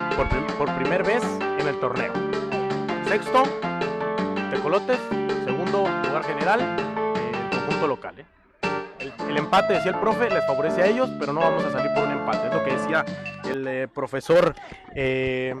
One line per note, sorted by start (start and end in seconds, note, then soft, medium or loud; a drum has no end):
0.00 0.61 D2 medium
0.00 0.24 F3 medium
0.00 0.24 F4 medium
0.00 0.24 F5 medium
0.11 cowbell loud
0.11 high conga soft
0.11 claves medium
0.11 maracas medium
0.30 0.60 A3 medium
0.30 0.60 A4 medium
0.30 0.61 D5 medium
0.30 high conga soft
0.30 maracas medium
0.48 cowbell medium
0.48 high conga medium
0.48 maracas medium
0.67 1.19 F2 medium
0.67 0.82 F3 medium
0.67 0.82 F4 medium
0.67 0.83 F5 medium
0.67 cowbell medium
0.67 high conga soft
0.67 maracas soft
0.85 1.01 A3 medium
0.85 1.01 A4 medium
0.85 1.01 D5 medium
0.85 cowbell loud
0.85 high conga soft
0.85 low conga medium
0.85 claves medium
0.85 maracas medium
1.04 1.34 A3 medium
1.04 1.35 A4 medium
1.04 1.35 D5 medium
1.04 high conga soft
1.04 maracas medium
1.22 2.09 G2 medium
1.22 cowbell medium
1.22 high conga medium
1.22 maracas medium
1.41 1.56 G3 medium
1.41 1.56 G4 medium
1.41 1.57 G5 medium
1.41 cowbell medium
1.41 claves medium
1.41 maracas soft
1.59 1.90 G3 medium
1.59 1.90 G4 medium
1.59 1.90 G5 medium
1.59 cowbell medium
1.59 high conga soft
1.59 maracas medium
1.78 high conga soft
1.96 2.12 A#3 medium
1.96 2.12 A#4 medium
1.96 2.12 D5 medium
1.96 cowbell medium
1.96 high conga medium
1.96 claves medium
1.96 maracas medium
2.14 2.49 D2 medium
2.14 2.45 G3 medium
2.14 2.45 G4 medium
2.14 2.45 G5 medium
2.14 high conga loud
2.14 maracas soft
2.33 cowbell loud
2.33 maracas medium
2.52 2.69 C#2 medium
2.52 2.82 G3 medium
2.52 2.82 G4 medium
2.52 2.83 G5 medium
2.52 claves medium
2.52 maracas medium
2.70 3.57 D2 medium
2.70 cowbell medium
2.70 low conga medium
2.70 maracas medium
2.89 3.19 F3 medium
2.89 3.19 F4 medium
2.89 3.19 F5 medium
2.89 cowbell medium
2.89 low conga medium
2.89 maracas soft
3.06 cowbell loud
3.06 high conga soft
3.06 claves medium
3.06 maracas medium
3.26 3.56 A3 medium
3.26 3.56 A4 medium
3.26 3.57 D5 medium
3.26 high conga soft
3.26 maracas medium
3.44 cowbell medium
3.44 high conga loud
3.44 maracas medium
3.62 4.15 F2 medium
3.62 3.78 F3 medium
3.62 3.78 F4 medium
3.62 3.79 F5 medium
3.62 cowbell medium
3.62 high conga soft
3.62 maracas soft
3.81 3.97 A3 medium
3.81 3.97 A4 medium
3.81 3.97 D5 medium
3.81 cowbell loud
3.81 high conga soft
3.81 low conga medium
3.81 claves medium
3.81 maracas medium
4.00 4.31 A3 medium
4.00 4.31 A4 medium
4.00 4.31 D5 medium
4.00 high conga soft
4.00 low conga medium
4.18 5.05 G2 medium
4.18 cowbell medium
4.18 high conga medium
4.18 maracas medium
4.36 4.52 G3 medium
4.36 4.53 G4 medium
4.36 4.53 G5 medium
4.36 cowbell medium
4.36 claves medium
4.36 maracas soft
4.55 4.86 G3 medium
4.55 4.87 G4 medium
4.55 4.87 G5 medium
4.55 cowbell loud
4.55 high conga soft
4.55 maracas medium
4.74 high conga soft
4.74 maracas medium
4.93 5.08 A#3 medium
4.93 5.08 A#4 medium
4.93 5.08 D5 medium
4.93 cowbell medium
4.93 high conga medium
4.93 claves medium
4.93 maracas medium
5.11 5.46 D2 medium
5.11 5.42 G3 medium
5.11 5.42 G4 medium
5.11 5.42 G5 medium
5.11 high conga soft
5.11 maracas soft
5.29 cowbell loud
5.29 high conga soft
5.29 maracas medium
5.48 5.65 C#2 medium
5.48 5.79 G3 medium
5.48 5.79 G4 medium
5.48 5.79 G5 medium
5.48 high conga soft
5.48 claves medium
5.66 6.53 D2 medium
5.66 cowbell medium
5.66 high conga medium
5.66 maracas medium
5.85 6.16 F3 medium
5.85 6.16 F4 loud
5.85 6.16 F5 medium
5.85 cowbell medium
5.85 maracas soft
6.03 cowbell loud
6.03 high conga soft
6.03 claves medium
6.03 maracas medium
6.22 6.53 A3 medium
6.22 6.53 A4 medium
6.22 6.54 D5 medium
6.22 high conga soft
6.22 maracas medium
6.41 cowbell medium
6.41 high conga medium
6.41 maracas medium
6.59 7.11 A1 medium
6.59 6.75 F3 medium
6.59 6.75 F4 medium
6.59 6.75 F5 medium
6.59 cowbell medium
6.59 high conga soft
6.59 maracas soft
6.78 6.94 A3 medium
6.78 6.94 A4 medium
6.78 6.94 D5 medium
6.78 cowbell loud
6.78 high conga soft
6.78 low conga medium
6.78 claves medium
6.78 maracas medium
6.96 7.27 A3 medium
6.96 7.27 A4 medium
6.96 7.27 D5 medium
6.96 high conga soft
7.15 7.49 G1 medium
7.15 cowbell medium
7.15 high conga medium
7.15 maracas medium
7.33 7.49 G3 medium
7.33 7.49 G4 medium
7.33 7.49 G5 medium
7.33 cowbell medium
7.33 claves medium
7.33 maracas soft
7.52 7.66 G1 loud
7.52 7.64 D4 medium
7.52 7.64 G4 medium
7.52 7.64 A#4 medium
7.52 cowbell medium
7.52 high conga loud
7.52 claves loud
7.52 maracas medium
7.71 7.84 G1 medium
7.71 7.83 D4 medium
7.71 7.83 G4 medium
7.71 7.82 A#4 loud
7.71 cowbell loud
7.71 high conga loud
7.71 claves loud
7.71 maracas loud
8.63 8.77 G1 medium
8.63 8.75 D4 medium
8.63 8.75 G4 loud
8.63 8.75 A#4 loud
8.63 cowbell loud
8.63 high conga loud
8.63 claves loud
8.63 maracas loud
9.00 high conga soft
9.00 claves medium
9.00 maracas medium
9.19 9.43 F3 medium
9.19 9.44 A3 soft
9.19 9.44 D4 medium
9.19 high conga soft
9.19 maracas medium
9.37 high conga medium
9.37 maracas medium
9.55 10.07 A1 medium
9.55 9.74 E5 loud
9.55 high conga soft
9.55 maracas soft
9.74 9.92 F5 medium
9.74 high conga soft
9.74 low conga medium
9.74 claves medium
9.74 maracas medium
9.93 10.10 F3 soft
9.93 10.10 A3 soft
9.93 10.10 D4 medium
9.93 10.11 A4 medium
9.93 high conga soft
10.11 10.98 G1 medium
10.11 10.29 D5 medium
10.11 high conga medium
10.11 maracas medium
10.29 11.19 E5 loud
10.29 claves medium
10.29 maracas soft
10.48 high conga soft
10.48 maracas medium
10.67 10.91 G3 medium
10.67 10.92 A#3 medium
10.67 10.92 D4 medium
10.67 high conga soft
10.84 high conga medium
10.84 claves medium
10.84 maracas medium
11.03 11.55 D2 medium
11.03 high conga soft
11.03 maracas soft
11.22 high conga soft
11.22 maracas medium
11.40 11.57 G3 medium
11.40 11.58 A#3 soft
11.40 11.58 D4 medium
11.40 11.59 C#5 medium
11.40 high conga soft
11.40 claves medium
11.59 12.46 D2 medium
11.59 11.77 D5 medium
11.59 high conga medium
11.59 maracas medium
11.77 11.96 E5 medium
11.77 maracas soft
11.96 12.68 F3 medium
11.96 12.68 A3 soft
11.96 12.69 D4 medium
11.96 12.31 F5 medium
11.96 high conga soft
11.96 claves medium
11.96 maracas medium
12.15 high conga soft
12.33 12.51 E5 medium
12.33 high conga medium
12.33 maracas medium
12.51 13.04 A1 medium
12.51 12.70 C#5 medium
12.51 high conga soft
12.51 maracas soft
12.70 12.87 F3 soft
12.70 12.87 A3 soft
12.70 12.87 D4 soft
12.70 13.40 D5 medium
12.70 high conga soft
12.70 low conga medium
12.70 claves medium
12.70 maracas medium
12.89 high conga soft
12.89 low conga medium
13.07 13.54 G1 loud
13.07 high conga medium
13.07 maracas medium
13.25 claves medium
13.25 maracas soft
13.44 13.54 G3 medium
13.44 13.54 A#3 soft
13.44 13.54 D4 medium
13.44 high conga soft
13.44 maracas medium